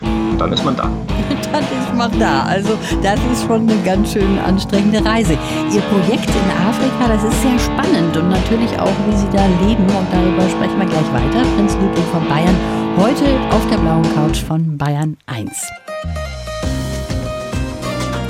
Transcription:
<<
  \new Staff \with { instrumentName = "Overdriven electric guitar" } { \clef bass \time 4/4 \key d \major \tempo 4 = 116 <a, e a>8 <a, e>8 <a, e>8 <a, e>8 <g, d g>8 <g, d g>8 <c g c'>8 <c g>8 | <a, e a>8 <a, e>8 <a, e>8 <a, e>8 <a, e a>8 <a, e>8 <a, e>8 <a, e>8 | <a, e a>8 <a, e>8 <a, e>8 <a, e>8 <dis ais dis'>8 <dis ais dis'>8 <d a d'>8 <d a>8 | <d a d'>2 <d a d'>2 |
<g, d g>2 <g, d g>4. <a, e a>8~ | <a, e a>4. <a, e a>2 <a, e a>8~ | <a, e a>4. <a, e a>2 r8 | }
  \new Staff \with { instrumentName = "Picked electric bass" } { \clef bass \time 4/4 \key d \major a,,8 g,,8 e,8 a,,8 g,,8 d,8 c,8 gis,,8 | a,,8 e,8 a,,8 a,,8 g,,8 a,8 a,8 a,,8 | a,,8 g,,8 e,8 e,8 dis,8 ais,8 d,8 b,,8 | d,8 d,8 d,8 d,8 d,8 d,8 d,8 fis,,8 |
g,,8 g,,8 g,,8 g,,8 g,,8 g,,8 g,,8 a,,8 | a,,8 a,,8 a,,8 a,,8 a,,8 a,,8 a,,8 a,,8 | a,,8 a,,8 a,,8 a,,8 a,,8 a,,8 a,,8 cis,8 | }
  \new DrumStaff \with { instrumentName = "Drums" } \drummode { \time 4/4 <hho bd>8 bd8 <hho sn>8 bd8 <hho bd>4 <hho sn>4 | <hho bd>4 <hho sn>8 bd8 <hho bd>4 <hho sn>8 bd8 | <hho bd>8 bd8 <hho sn>8 bd8 <hho bd>4 sn16 sn16 sn16 sn16 | <cymc bd sn>4 <cymc sn>8 bd8 <cymc bd sn>8 bd8 <cymc sn>4 |
<cymc bd sn>4 <cymc sn>8 bd8 <cymc bd sn>8 bd8 <cymc sn>8 bd8 | <cymc sn>4 <cymc sn>8 bd8 <cymc bd sn>8 bd8 <cymc sn>4 | <cymc bd sn>4 <cymc sn>8 bd8 <cymc bd sn>8 bd8 <cymc sn>8 bd8 | }
>>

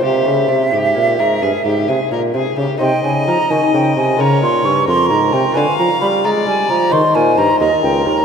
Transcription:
<<
  \new Staff \with { instrumentName = "Flute" } { \time 12/8 \key c \phrygian \tempo 4. = 87 e''1~ e''8 r4. | g''8 aes''8 bes''8 aes''8 g''8 aes''8 bes''8 c'''8 des'''8 c'''8 bes''8 g''8 | aes''8 bes''8 b''8 bes''8 aes''8 bes''8 c'''8 aes''8 bes''8 ees''8 g''8 bes''8 | }
  \new Staff \with { instrumentName = "Violin" } { \time 12/8 \key c \phrygian g'4. g'4 bes'8 aes'8 g'8 aes'8 bes'8 aes'8 g'8 | ees''2. des''4. bes'4. | f''4. d''4. c''4. bes'4. | }
  \new Staff \with { instrumentName = "Lute" } { \time 12/8 \key c \phrygian <c' c''>1. | <ees' c''>2. <f' bes'>2. | <f' b'>2. <ees' des''>2. | }
  \new Staff \with { instrumentName = "Lute" } { \clef bass \time 12/8 \key c \phrygian c8 des8 c8 aes,8 bes,8 aes,8 g,8 aes,8 c8 bes,8 c8 des8 | c8 des8 f8 ees8 des8 c8 des8 bes,8 g,8 f,8 aes,8 c8 | d8 f8 g8 aes8 g8 f8 ees8 bes,8 g,8 ees,8 r8 ees,8 | }
  \new Staff \with { instrumentName = "Bassoon" } { \clef bass \time 12/8 \key c \phrygian c8 des8 c8 aes,8 bes,8 aes,8 g,8 aes,8 c8 bes,8 c8 des8 | c8 des8 f8 ees8 des8 c8 des8 bes,8 g,8 f,8 aes,8 c8 | d8 f8 g8 aes8 g8 f8 ees8 bes,8 g,8 ees,8 des,8 ees,8 | }
>>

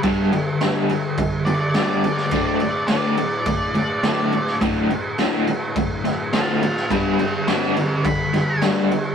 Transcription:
<<
  \new Staff \with { instrumentName = "Lead electric guitar" } { \time 4/4 \key g \major \tempo 4 = 105 r2 r8 d''16 d''16 d''16 d''16 d''16 d''16 | d''16 d''16 d''8 d''2. | r2. <c'' a''>8 <c'' a''>8 | <b' g''>8 <b' g''>8 <a' f''>8 <a' f''>8 b''4 r4 | }
  \new Staff \with { instrumentName = "Overdriven electric guitar" } { \clef bass \time 4/4 \key g \major <g, d g>8 <g, d>8 <g, d g>8 <g, d>8 <g, d>8 <g, d>8 <g, d g>8 <g, d>8 | <d, a, d>8 <d, a,>8 <d, a, d>8 <d, a,>8 <d, a,>8 <d, a,>8 <d, a, d>8 <d, a,>8 | <d, a, d>8 <d, a,>8 <d, a, d>8 <d, a,>8 <d, a,>8 <d, a,>8 <d, a, d>8 <d, a,>8 | <g, d g>8 <g, d>8 <g, d g>8 <g, d>8 <g, d>8 <g, d>8 <g, d g>8 <g, d>8 | }
  \new DrumStaff \with { instrumentName = "Drums" } \drummode { \time 4/4 <cymc bd>8 cymc8 <cymc sn>8 cymc8 <cymc bd>8 cymc8 <cymc sn>8 cymc16 sn16 | <cymc bd>8 cymc8 <cymc sn>8 cymc8 <cymc bd>8 cymc8 <cymc sn>8 cymc16 sn16 | <cymc bd>8 cymc8 <cymc sn>8 cymc8 <cymc bd>8 <cymc sn>8 <cymc sn>8 cymc16 sn16 | <cymc bd>8 cymc8 <cymc sn>8 cymc8 <cymc bd>8 <cymc sn>8 <cymc sn>8 cymc8 | }
>>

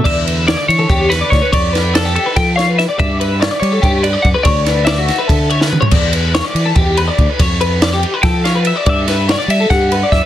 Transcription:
<<
  \new Staff \with { instrumentName = "Clean electric guitar" } { \time 7/8 \key g \lydian \tempo 4 = 143 e''4 d''8 cis''4 b'8 cis''8 | d''4 a'8 a'8 g''8 f''8 e''8 | e''4 d''8 cis''4 d''8 fis''8 | d''4 e''2 r8 |
r2. r8 | r2 g''8 f''8 e''8 | e''4 d''8 e''8 fis''4 e''8 | }
  \new Staff \with { instrumentName = "Clean electric guitar" } { \time 7/8 \key g \lydian d''8 b'8 cis''16 d''8 a'16 g'8 b'16 d''8 b'16 | cis''8 b'8 d''16 g'8 b'16 a'8 cis''16 b'8 d''16 | d''8 b'8 cis''16 d''8 a'16 g'8 b'16 d''8 b'16 | cis''8 b'8 d''16 fis'8 b'16 a'8 cis''16 b'8 cis''16 |
d''8 b'8 cis''16 d''8 a'16 g'8 b'16 d''8 b'16 | cis''8 b'8 d''16 g'8 b'16 a'8 cis''16 b'8 d''16 | d''8 b'8 cis''16 d''8 a'16 g'8 b'16 d''8 r16 | }
  \new Staff \with { instrumentName = "Clean electric guitar" } { \clef bass \time 7/8 \key g \lydian d2.~ d8 | r2. r8 | r2. r8 | r2. r8 |
r2. r8 | r2. r8 | r2. r8 | }
  \new Staff \with { instrumentName = "Fingered electric bass" } { \clef bass \time 7/8 \key g \lydian e,4. e8 e,4 d,16 r16 | f,2 f4. | g,4. g8 g,4 fis,16 r16 | d,2 d4. |
e,4. e8 e,4 d,16 r16 | f,2 f4. | g,4. g8 g,4 fis,16 r16 | }
  \new DrumStaff \with { instrumentName = "Drums" } \drummode { \time 7/8 <cymc bd>8 cymr8 <cymr sn>8 cymr8 <bd cymr>8 <cymr sn>8 <bd cymr sn>8 | <bd cymr>8 <cymr sn>8 <cymr sn>8 cymr8 <bd cymr sn>8 <cymr sn>8 <cymr sn>8 | <bd cymr>8 cymr8 <cymr sn>8 cymr8 <bd cymr>8 cymr8 <bd cymr>8 | <bd cymr>8 <cymr sn>8 <cymr sn>8 <cymr sn>8 <bd cymr>8 cymr16 sn16 toml16 tomfh16 |
<cymc bd cymr>8 cymr8 <cymr sn>8 cymr8 <bd cymr>8 cymr8 <bd cymr>8 | <bd cymr>8 cymr8 <cymr sn>8 cymr8 <bd cymr sn>8 <cymr sn>8 cymr8 | <bd cymr>8 <cymr sn>8 <cymr sn>8 cymr8 <bd cymr sn>8 cymr8 <bd cymr sn>8 | }
>>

